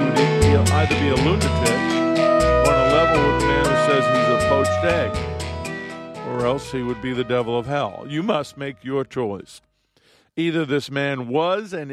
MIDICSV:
0, 0, Header, 1, 7, 480
1, 0, Start_track
1, 0, Tempo, 498753
1, 1594, Time_signature, 4, 2, 24, 8
1, 11443, End_track
2, 0, Start_track
2, 0, Title_t, "Trumpet"
2, 0, Program_c, 0, 56
2, 2083, Note_on_c, 0, 75, 101
2, 2564, Note_on_c, 0, 76, 117
2, 2579, Note_off_c, 0, 75, 0
2, 3038, Note_on_c, 0, 71, 99
2, 3052, Note_off_c, 0, 76, 0
2, 3275, Note_off_c, 0, 71, 0
2, 3279, Note_on_c, 0, 71, 91
2, 3522, Note_on_c, 0, 75, 98
2, 3536, Note_off_c, 0, 71, 0
2, 4958, Note_off_c, 0, 75, 0
2, 5925, Note_on_c, 0, 69, 89
2, 6368, Note_off_c, 0, 69, 0
2, 6404, Note_on_c, 0, 71, 98
2, 6879, Note_on_c, 0, 75, 111
2, 6894, Note_off_c, 0, 71, 0
2, 7111, Note_off_c, 0, 75, 0
2, 7117, Note_on_c, 0, 76, 97
2, 7355, Note_on_c, 0, 75, 104
2, 7370, Note_off_c, 0, 76, 0
2, 8799, Note_off_c, 0, 75, 0
2, 11443, End_track
3, 0, Start_track
3, 0, Title_t, "Cuban tres"
3, 0, Program_c, 1, 25
3, 0, Note_on_c, 1, 63, 87
3, 146, Note_off_c, 1, 63, 0
3, 157, Note_on_c, 1, 69, 73
3, 622, Note_off_c, 1, 69, 0
3, 633, Note_on_c, 1, 66, 75
3, 867, Note_off_c, 1, 66, 0
3, 874, Note_on_c, 1, 69, 80
3, 1339, Note_off_c, 1, 69, 0
3, 1357, Note_on_c, 1, 64, 91
3, 1588, Note_off_c, 1, 64, 0
3, 1590, Note_on_c, 1, 67, 75
3, 1824, Note_off_c, 1, 67, 0
3, 1830, Note_on_c, 1, 76, 80
3, 2297, Note_off_c, 1, 76, 0
3, 2310, Note_on_c, 1, 71, 76
3, 2777, Note_off_c, 1, 71, 0
3, 2790, Note_on_c, 1, 67, 86
3, 3256, Note_off_c, 1, 67, 0
3, 3271, Note_on_c, 1, 69, 85
3, 3504, Note_off_c, 1, 69, 0
3, 3507, Note_on_c, 1, 63, 91
3, 3975, Note_off_c, 1, 63, 0
3, 3989, Note_on_c, 1, 69, 67
3, 4457, Note_off_c, 1, 69, 0
3, 4469, Note_on_c, 1, 66, 70
3, 4704, Note_off_c, 1, 66, 0
3, 4709, Note_on_c, 1, 69, 80
3, 5177, Note_off_c, 1, 69, 0
3, 5194, Note_on_c, 1, 64, 95
3, 5427, Note_off_c, 1, 64, 0
3, 5440, Note_on_c, 1, 67, 80
3, 5670, Note_off_c, 1, 67, 0
3, 5675, Note_on_c, 1, 76, 77
3, 6141, Note_off_c, 1, 76, 0
3, 6151, Note_on_c, 1, 71, 79
3, 6620, Note_off_c, 1, 71, 0
3, 6632, Note_on_c, 1, 67, 87
3, 7100, Note_off_c, 1, 67, 0
3, 7110, Note_on_c, 1, 69, 88
3, 7346, Note_off_c, 1, 69, 0
3, 7355, Note_on_c, 1, 63, 94
3, 7823, Note_off_c, 1, 63, 0
3, 7832, Note_on_c, 1, 69, 64
3, 8302, Note_off_c, 1, 69, 0
3, 8313, Note_on_c, 1, 66, 62
3, 8549, Note_off_c, 1, 66, 0
3, 8559, Note_on_c, 1, 69, 79
3, 9025, Note_off_c, 1, 69, 0
3, 9031, Note_on_c, 1, 63, 88
3, 9269, Note_off_c, 1, 63, 0
3, 11443, End_track
4, 0, Start_track
4, 0, Title_t, "Steel-string acoustic guitar"
4, 0, Program_c, 2, 25
4, 0, Note_on_c, 2, 47, 74
4, 0, Note_on_c, 2, 51, 75
4, 0, Note_on_c, 2, 57, 69
4, 0, Note_on_c, 2, 59, 81
4, 0, Note_on_c, 2, 66, 74
4, 143, Note_off_c, 2, 47, 0
4, 151, Note_off_c, 2, 51, 0
4, 154, Note_off_c, 2, 57, 0
4, 154, Note_on_c, 2, 47, 76
4, 156, Note_off_c, 2, 59, 0
4, 158, Note_off_c, 2, 66, 0
4, 161, Note_on_c, 2, 51, 80
4, 167, Note_on_c, 2, 57, 76
4, 172, Note_on_c, 2, 59, 78
4, 174, Note_on_c, 2, 66, 91
4, 379, Note_off_c, 2, 66, 0
4, 386, Note_off_c, 2, 47, 0
4, 387, Note_off_c, 2, 59, 0
4, 389, Note_off_c, 2, 51, 0
4, 391, Note_on_c, 2, 66, 49
4, 392, Note_off_c, 2, 57, 0
4, 399, Note_on_c, 2, 59, 47
4, 406, Note_on_c, 2, 57, 44
4, 624, Note_off_c, 2, 66, 0
4, 628, Note_off_c, 2, 59, 0
4, 631, Note_off_c, 2, 57, 0
4, 874, Note_on_c, 2, 66, 51
4, 882, Note_on_c, 2, 59, 45
4, 889, Note_on_c, 2, 57, 44
4, 1105, Note_off_c, 2, 66, 0
4, 1109, Note_off_c, 2, 59, 0
4, 1112, Note_off_c, 2, 57, 0
4, 1116, Note_on_c, 2, 47, 70
4, 1119, Note_on_c, 2, 51, 71
4, 1127, Note_on_c, 2, 57, 79
4, 1130, Note_on_c, 2, 59, 71
4, 1134, Note_on_c, 2, 66, 68
4, 1581, Note_off_c, 2, 47, 0
4, 1587, Note_off_c, 2, 51, 0
4, 1590, Note_off_c, 2, 57, 0
4, 1592, Note_off_c, 2, 59, 0
4, 1592, Note_on_c, 2, 47, 74
4, 1594, Note_off_c, 2, 66, 0
4, 1595, Note_on_c, 2, 52, 66
4, 1599, Note_on_c, 2, 55, 72
4, 1604, Note_on_c, 2, 59, 68
4, 1606, Note_on_c, 2, 64, 79
4, 2060, Note_off_c, 2, 47, 0
4, 2064, Note_off_c, 2, 52, 0
4, 2066, Note_off_c, 2, 55, 0
4, 2068, Note_off_c, 2, 59, 0
4, 2070, Note_off_c, 2, 64, 0
4, 2072, Note_on_c, 2, 47, 76
4, 2075, Note_on_c, 2, 52, 76
4, 2081, Note_on_c, 2, 55, 79
4, 2084, Note_on_c, 2, 59, 85
4, 2089, Note_on_c, 2, 64, 84
4, 2297, Note_off_c, 2, 64, 0
4, 2303, Note_off_c, 2, 47, 0
4, 2304, Note_off_c, 2, 52, 0
4, 2305, Note_off_c, 2, 59, 0
4, 2307, Note_off_c, 2, 55, 0
4, 2316, Note_on_c, 2, 59, 50
4, 2326, Note_on_c, 2, 55, 41
4, 2545, Note_off_c, 2, 59, 0
4, 2547, Note_off_c, 2, 55, 0
4, 2785, Note_on_c, 2, 64, 46
4, 2797, Note_on_c, 2, 59, 43
4, 2805, Note_on_c, 2, 55, 45
4, 3017, Note_off_c, 2, 55, 0
4, 3019, Note_off_c, 2, 64, 0
4, 3019, Note_on_c, 2, 47, 66
4, 3024, Note_on_c, 2, 52, 75
4, 3025, Note_off_c, 2, 59, 0
4, 3028, Note_on_c, 2, 55, 83
4, 3035, Note_on_c, 2, 59, 74
4, 3038, Note_on_c, 2, 64, 78
4, 3491, Note_off_c, 2, 47, 0
4, 3499, Note_off_c, 2, 52, 0
4, 3501, Note_off_c, 2, 55, 0
4, 3502, Note_on_c, 2, 47, 73
4, 3504, Note_off_c, 2, 59, 0
4, 3506, Note_off_c, 2, 64, 0
4, 3506, Note_on_c, 2, 51, 72
4, 3509, Note_on_c, 2, 57, 72
4, 3514, Note_on_c, 2, 59, 70
4, 3520, Note_on_c, 2, 66, 81
4, 3969, Note_off_c, 2, 47, 0
4, 3976, Note_off_c, 2, 51, 0
4, 3980, Note_on_c, 2, 47, 72
4, 3981, Note_off_c, 2, 57, 0
4, 3984, Note_off_c, 2, 59, 0
4, 3987, Note_off_c, 2, 66, 0
4, 3988, Note_on_c, 2, 51, 84
4, 3991, Note_on_c, 2, 57, 78
4, 3995, Note_on_c, 2, 59, 83
4, 4000, Note_on_c, 2, 66, 92
4, 4213, Note_off_c, 2, 66, 0
4, 4217, Note_off_c, 2, 47, 0
4, 4221, Note_off_c, 2, 51, 0
4, 4222, Note_off_c, 2, 57, 0
4, 4224, Note_off_c, 2, 59, 0
4, 4224, Note_on_c, 2, 66, 55
4, 4235, Note_on_c, 2, 59, 47
4, 4241, Note_on_c, 2, 57, 42
4, 4459, Note_off_c, 2, 66, 0
4, 4461, Note_off_c, 2, 57, 0
4, 4464, Note_off_c, 2, 59, 0
4, 4704, Note_on_c, 2, 66, 47
4, 4712, Note_on_c, 2, 59, 50
4, 4722, Note_on_c, 2, 57, 42
4, 4939, Note_off_c, 2, 66, 0
4, 4943, Note_off_c, 2, 59, 0
4, 4946, Note_off_c, 2, 57, 0
4, 4947, Note_on_c, 2, 47, 80
4, 4953, Note_on_c, 2, 51, 74
4, 4957, Note_on_c, 2, 57, 70
4, 4960, Note_on_c, 2, 59, 74
4, 4963, Note_on_c, 2, 66, 79
4, 5421, Note_off_c, 2, 47, 0
4, 5424, Note_off_c, 2, 51, 0
4, 5426, Note_off_c, 2, 57, 0
4, 5428, Note_off_c, 2, 59, 0
4, 5429, Note_off_c, 2, 66, 0
4, 5434, Note_on_c, 2, 47, 72
4, 5439, Note_on_c, 2, 52, 71
4, 5443, Note_on_c, 2, 55, 72
4, 5447, Note_on_c, 2, 59, 81
4, 5452, Note_on_c, 2, 64, 80
4, 5901, Note_off_c, 2, 47, 0
4, 5903, Note_off_c, 2, 52, 0
4, 5910, Note_off_c, 2, 55, 0
4, 5912, Note_off_c, 2, 59, 0
4, 5913, Note_on_c, 2, 47, 73
4, 5914, Note_off_c, 2, 64, 0
4, 5915, Note_on_c, 2, 52, 80
4, 5922, Note_on_c, 2, 55, 83
4, 5925, Note_on_c, 2, 59, 84
4, 5931, Note_on_c, 2, 64, 81
4, 6144, Note_off_c, 2, 64, 0
4, 6145, Note_off_c, 2, 47, 0
4, 6146, Note_off_c, 2, 52, 0
4, 6149, Note_off_c, 2, 55, 0
4, 6151, Note_off_c, 2, 59, 0
4, 6155, Note_on_c, 2, 64, 59
4, 6162, Note_on_c, 2, 59, 45
4, 6171, Note_on_c, 2, 55, 46
4, 6381, Note_off_c, 2, 55, 0
4, 6383, Note_off_c, 2, 59, 0
4, 6386, Note_off_c, 2, 64, 0
4, 6626, Note_on_c, 2, 64, 51
4, 6637, Note_on_c, 2, 59, 41
4, 6644, Note_on_c, 2, 55, 45
4, 6862, Note_off_c, 2, 64, 0
4, 6866, Note_off_c, 2, 55, 0
4, 6867, Note_off_c, 2, 59, 0
4, 6869, Note_on_c, 2, 47, 77
4, 6874, Note_on_c, 2, 52, 75
4, 6878, Note_on_c, 2, 55, 74
4, 6882, Note_on_c, 2, 59, 72
4, 6885, Note_on_c, 2, 64, 82
4, 7340, Note_off_c, 2, 47, 0
4, 7346, Note_off_c, 2, 52, 0
4, 7348, Note_off_c, 2, 55, 0
4, 7351, Note_off_c, 2, 59, 0
4, 7352, Note_off_c, 2, 64, 0
4, 7352, Note_on_c, 2, 47, 72
4, 7357, Note_on_c, 2, 51, 78
4, 7362, Note_on_c, 2, 57, 74
4, 7366, Note_on_c, 2, 59, 87
4, 7368, Note_on_c, 2, 66, 76
4, 7818, Note_off_c, 2, 47, 0
4, 7825, Note_off_c, 2, 51, 0
4, 7827, Note_off_c, 2, 57, 0
4, 7829, Note_on_c, 2, 47, 68
4, 7833, Note_off_c, 2, 59, 0
4, 7834, Note_off_c, 2, 66, 0
4, 7837, Note_on_c, 2, 51, 79
4, 7839, Note_on_c, 2, 57, 87
4, 7843, Note_on_c, 2, 59, 84
4, 7849, Note_on_c, 2, 66, 83
4, 8062, Note_off_c, 2, 66, 0
4, 8065, Note_off_c, 2, 47, 0
4, 8068, Note_off_c, 2, 51, 0
4, 8069, Note_off_c, 2, 57, 0
4, 8071, Note_off_c, 2, 59, 0
4, 8073, Note_on_c, 2, 66, 50
4, 8083, Note_on_c, 2, 59, 46
4, 8087, Note_on_c, 2, 57, 45
4, 8307, Note_off_c, 2, 66, 0
4, 8308, Note_off_c, 2, 57, 0
4, 8311, Note_off_c, 2, 59, 0
4, 8553, Note_on_c, 2, 66, 47
4, 8563, Note_on_c, 2, 59, 46
4, 8570, Note_on_c, 2, 57, 41
4, 8787, Note_off_c, 2, 66, 0
4, 8791, Note_off_c, 2, 57, 0
4, 8792, Note_off_c, 2, 59, 0
4, 8795, Note_on_c, 2, 47, 70
4, 8800, Note_on_c, 2, 51, 69
4, 8803, Note_on_c, 2, 57, 65
4, 8807, Note_on_c, 2, 59, 79
4, 8810, Note_on_c, 2, 66, 81
4, 9268, Note_off_c, 2, 47, 0
4, 9271, Note_off_c, 2, 51, 0
4, 9272, Note_off_c, 2, 57, 0
4, 9274, Note_off_c, 2, 59, 0
4, 9276, Note_off_c, 2, 66, 0
4, 11443, End_track
5, 0, Start_track
5, 0, Title_t, "Upright bass"
5, 0, Program_c, 3, 32
5, 396, Note_on_c, 3, 42, 94
5, 842, Note_off_c, 3, 42, 0
5, 872, Note_on_c, 3, 42, 71
5, 1097, Note_off_c, 3, 42, 0
5, 1113, Note_on_c, 3, 40, 96
5, 1537, Note_off_c, 3, 40, 0
5, 2306, Note_on_c, 3, 35, 93
5, 2990, Note_off_c, 3, 35, 0
5, 3030, Note_on_c, 3, 35, 94
5, 3455, Note_off_c, 3, 35, 0
5, 4227, Note_on_c, 3, 42, 90
5, 4676, Note_off_c, 3, 42, 0
5, 4711, Note_on_c, 3, 42, 74
5, 4935, Note_off_c, 3, 42, 0
5, 4948, Note_on_c, 3, 40, 102
5, 5375, Note_off_c, 3, 40, 0
5, 6147, Note_on_c, 3, 35, 99
5, 6834, Note_off_c, 3, 35, 0
5, 6868, Note_on_c, 3, 35, 93
5, 7297, Note_off_c, 3, 35, 0
5, 8067, Note_on_c, 3, 42, 91
5, 8520, Note_off_c, 3, 42, 0
5, 8550, Note_on_c, 3, 36, 78
5, 8778, Note_off_c, 3, 36, 0
5, 8789, Note_on_c, 3, 35, 97
5, 9219, Note_off_c, 3, 35, 0
5, 11443, End_track
6, 0, Start_track
6, 0, Title_t, "Muted steel-string acoustic guitar strokes"
6, 636, Note_on_c, 9, 29, 61
6, 732, Note_off_c, 9, 29, 0
6, 2555, Note_on_c, 9, 29, 57
6, 2651, Note_off_c, 9, 29, 0
6, 4468, Note_on_c, 9, 29, 57
6, 4565, Note_off_c, 9, 29, 0
6, 6388, Note_on_c, 9, 29, 63
6, 6484, Note_off_c, 9, 29, 0
6, 8315, Note_on_c, 9, 29, 64
6, 8411, Note_off_c, 9, 29, 0
6, 11443, End_track
7, 0, Start_track
7, 0, Title_t, "Drums"
7, 158, Note_on_c, 9, 70, 29
7, 162, Note_on_c, 9, 73, 73
7, 255, Note_off_c, 9, 70, 0
7, 258, Note_off_c, 9, 73, 0
7, 402, Note_on_c, 9, 70, 73
7, 402, Note_on_c, 9, 73, 72
7, 498, Note_off_c, 9, 70, 0
7, 499, Note_off_c, 9, 73, 0
7, 638, Note_on_c, 9, 74, 71
7, 641, Note_on_c, 9, 70, 89
7, 734, Note_off_c, 9, 74, 0
7, 738, Note_off_c, 9, 70, 0
7, 876, Note_on_c, 9, 75, 73
7, 880, Note_on_c, 9, 70, 33
7, 972, Note_off_c, 9, 75, 0
7, 976, Note_off_c, 9, 70, 0
7, 1119, Note_on_c, 9, 73, 74
7, 1122, Note_on_c, 9, 70, 31
7, 1215, Note_off_c, 9, 73, 0
7, 1218, Note_off_c, 9, 70, 0
7, 1354, Note_on_c, 9, 73, 63
7, 1362, Note_on_c, 9, 70, 75
7, 1450, Note_off_c, 9, 73, 0
7, 1459, Note_off_c, 9, 70, 0
7, 1593, Note_on_c, 9, 74, 73
7, 1597, Note_on_c, 9, 75, 70
7, 1598, Note_on_c, 9, 70, 91
7, 1689, Note_off_c, 9, 74, 0
7, 1693, Note_off_c, 9, 75, 0
7, 1694, Note_off_c, 9, 70, 0
7, 1840, Note_on_c, 9, 70, 27
7, 1937, Note_off_c, 9, 70, 0
7, 2074, Note_on_c, 9, 73, 74
7, 2081, Note_on_c, 9, 70, 29
7, 2171, Note_off_c, 9, 73, 0
7, 2177, Note_off_c, 9, 70, 0
7, 2313, Note_on_c, 9, 70, 73
7, 2314, Note_on_c, 9, 73, 72
7, 2409, Note_off_c, 9, 70, 0
7, 2410, Note_off_c, 9, 73, 0
7, 2551, Note_on_c, 9, 70, 88
7, 2552, Note_on_c, 9, 75, 70
7, 2553, Note_on_c, 9, 74, 72
7, 2647, Note_off_c, 9, 70, 0
7, 2649, Note_off_c, 9, 75, 0
7, 2650, Note_off_c, 9, 74, 0
7, 2789, Note_on_c, 9, 70, 28
7, 2885, Note_off_c, 9, 70, 0
7, 3029, Note_on_c, 9, 73, 71
7, 3030, Note_on_c, 9, 70, 31
7, 3030, Note_on_c, 9, 75, 71
7, 3126, Note_off_c, 9, 70, 0
7, 3126, Note_off_c, 9, 73, 0
7, 3127, Note_off_c, 9, 75, 0
7, 3269, Note_on_c, 9, 70, 73
7, 3270, Note_on_c, 9, 73, 67
7, 3366, Note_off_c, 9, 70, 0
7, 3366, Note_off_c, 9, 73, 0
7, 3507, Note_on_c, 9, 74, 79
7, 3508, Note_on_c, 9, 70, 91
7, 3603, Note_off_c, 9, 74, 0
7, 3604, Note_off_c, 9, 70, 0
7, 3753, Note_on_c, 9, 75, 73
7, 3755, Note_on_c, 9, 70, 33
7, 3849, Note_off_c, 9, 75, 0
7, 3851, Note_off_c, 9, 70, 0
7, 3992, Note_on_c, 9, 73, 75
7, 3996, Note_on_c, 9, 70, 26
7, 4088, Note_off_c, 9, 73, 0
7, 4092, Note_off_c, 9, 70, 0
7, 4230, Note_on_c, 9, 73, 77
7, 4236, Note_on_c, 9, 70, 81
7, 4326, Note_off_c, 9, 73, 0
7, 4332, Note_off_c, 9, 70, 0
7, 4471, Note_on_c, 9, 74, 70
7, 4474, Note_on_c, 9, 70, 92
7, 4568, Note_off_c, 9, 74, 0
7, 4570, Note_off_c, 9, 70, 0
7, 4713, Note_on_c, 9, 75, 71
7, 4716, Note_on_c, 9, 70, 31
7, 4810, Note_off_c, 9, 75, 0
7, 4812, Note_off_c, 9, 70, 0
7, 4950, Note_on_c, 9, 73, 70
7, 4961, Note_on_c, 9, 70, 32
7, 5047, Note_off_c, 9, 73, 0
7, 5057, Note_off_c, 9, 70, 0
7, 5196, Note_on_c, 9, 73, 68
7, 5197, Note_on_c, 9, 70, 72
7, 5292, Note_off_c, 9, 73, 0
7, 5293, Note_off_c, 9, 70, 0
7, 5434, Note_on_c, 9, 74, 72
7, 5436, Note_on_c, 9, 75, 70
7, 5437, Note_on_c, 9, 70, 92
7, 5531, Note_off_c, 9, 74, 0
7, 5532, Note_off_c, 9, 75, 0
7, 5533, Note_off_c, 9, 70, 0
7, 5682, Note_on_c, 9, 70, 32
7, 5778, Note_off_c, 9, 70, 0
7, 5916, Note_on_c, 9, 73, 70
7, 5922, Note_on_c, 9, 70, 28
7, 6012, Note_off_c, 9, 73, 0
7, 6018, Note_off_c, 9, 70, 0
7, 6156, Note_on_c, 9, 73, 72
7, 6162, Note_on_c, 9, 70, 77
7, 6252, Note_off_c, 9, 73, 0
7, 6258, Note_off_c, 9, 70, 0
7, 6398, Note_on_c, 9, 74, 74
7, 6398, Note_on_c, 9, 75, 63
7, 6402, Note_on_c, 9, 70, 102
7, 6495, Note_off_c, 9, 74, 0
7, 6495, Note_off_c, 9, 75, 0
7, 6498, Note_off_c, 9, 70, 0
7, 6640, Note_on_c, 9, 70, 30
7, 6736, Note_off_c, 9, 70, 0
7, 6875, Note_on_c, 9, 73, 71
7, 6878, Note_on_c, 9, 75, 69
7, 6881, Note_on_c, 9, 70, 33
7, 6971, Note_off_c, 9, 73, 0
7, 6974, Note_off_c, 9, 75, 0
7, 6977, Note_off_c, 9, 70, 0
7, 7116, Note_on_c, 9, 73, 67
7, 7121, Note_on_c, 9, 70, 76
7, 7212, Note_off_c, 9, 73, 0
7, 7217, Note_off_c, 9, 70, 0
7, 7356, Note_on_c, 9, 74, 83
7, 7364, Note_on_c, 9, 70, 85
7, 7453, Note_off_c, 9, 74, 0
7, 7461, Note_off_c, 9, 70, 0
7, 7598, Note_on_c, 9, 75, 68
7, 7606, Note_on_c, 9, 70, 30
7, 7694, Note_off_c, 9, 75, 0
7, 7702, Note_off_c, 9, 70, 0
7, 7838, Note_on_c, 9, 73, 74
7, 7846, Note_on_c, 9, 70, 28
7, 7935, Note_off_c, 9, 73, 0
7, 7942, Note_off_c, 9, 70, 0
7, 8080, Note_on_c, 9, 73, 76
7, 8087, Note_on_c, 9, 70, 74
7, 8176, Note_off_c, 9, 73, 0
7, 8183, Note_off_c, 9, 70, 0
7, 8315, Note_on_c, 9, 74, 70
7, 8326, Note_on_c, 9, 70, 93
7, 8411, Note_off_c, 9, 74, 0
7, 8422, Note_off_c, 9, 70, 0
7, 8560, Note_on_c, 9, 75, 73
7, 8565, Note_on_c, 9, 70, 30
7, 8656, Note_off_c, 9, 75, 0
7, 8662, Note_off_c, 9, 70, 0
7, 8794, Note_on_c, 9, 73, 67
7, 8807, Note_on_c, 9, 70, 31
7, 8891, Note_off_c, 9, 73, 0
7, 8903, Note_off_c, 9, 70, 0
7, 9039, Note_on_c, 9, 73, 69
7, 9045, Note_on_c, 9, 70, 74
7, 9135, Note_off_c, 9, 73, 0
7, 9142, Note_off_c, 9, 70, 0
7, 11443, End_track
0, 0, End_of_file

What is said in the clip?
would either be a lunatic or on a level with the man who says he's a poached egg or else he would be the devil of hell. You must make your choice. Either this man was and